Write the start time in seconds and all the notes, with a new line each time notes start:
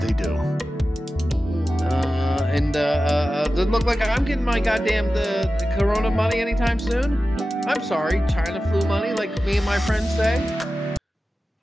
Already playing: D3 F#3 A3 B3 E4 F#4 E5
0.09 kick
0.22 D2 F#3 A3 B3 E4 D5, closed hi-hat
0.44 D3
0.60 D2 A4, cross-stick, closed hi-hat
0.80 D2, kick
0.96 closed hi-hat
1.08 closed hi-hat
1.15 D#2
1.20 closed hi-hat
1.30 E2 G3 A3 B3 D4 E4 G4, kick, closed hi-hat
1.65 B3 D4 E4 G4 F#5, closed hi-hat
1.79 closed hi-hat
1.91 closed hi-hat
2.03 cross-stick, closed hi-hat
2.38 F#2 E5, closed hi-hat
2.57 kick
2.74 E2, closed hi-hat
2.94 E2
3.08 G3 B3 D4 E4 D5, closed hi-hat
3.44 G1 G3 A3 B3 D4 E4 F4 A4 B4, cross-stick, closed hi-hat
3.54 F4
3.81 F1, kick, closed hi-hat
3.93 closed hi-hat
4.01 cross-stick, closed hi-hat
4.16 F#1 F#3 A#3 C#4 E4 A#4, kick, closed hi-hat
4.51 F#3 A#3 C#4 F#4 C#5, closed hi-hat
4.65 closed hi-hat
4.72 A#1
4.77 closed hi-hat
4.88 A#1, cross-stick, closed hi-hat
5.24 E5, closed hi-hat
5.43 A#1, kick
5.59 closed hi-hat
5.80 kick
5.94 F#1 F#3 A#3 C#4 E4 F#5, closed hi-hat
6.15 F#2 E5
6.31 F#1, cross-stick, closed hi-hat
6.51 F#1
6.65 A1 G3 A3 B3 D4 E4 G4, kick, closed hi-hat
6.79 closed hi-hat
6.87 cross-stick, closed hi-hat
7.03 closed hi-hat
7.37 G3 B3 D4 G4 F#5, closed hi-hat
7.51 closed hi-hat
7.63 closed hi-hat
7.75 cross-stick, closed hi-hat
8.05 F#5
8.10 B1 E5, closed hi-hat
8.29 kick, closed hi-hat
8.45 E2, closed hi-hat, reverse cymbal
8.65 E2
8.80 G3 B3 D4 E4 E5, closed hi-hat
9.17 D5, cross-stick, closed hi-hat
9.37 kick, cross-stick
9.53 C#2 F#5, kick, open hi-hat
9.87 D2 D3 F#3 A3 B3 E4 F#4, kick, closed hi-hat, crash, downlifter
9.91 E5
10.22 F#3 A3 B3 E4, closed hi-hat
10.36 closed hi-hat
10.44 D2
10.48 closed hi-hat
10.60 D5, clap, closed hi-hat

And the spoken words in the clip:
They do. Mhm. Uh, and uh, uh, uh, doesn't look like I'm getting my goddamn the, the Corona money anytime soon. I'm sorry, China flu money, like me and my friends say.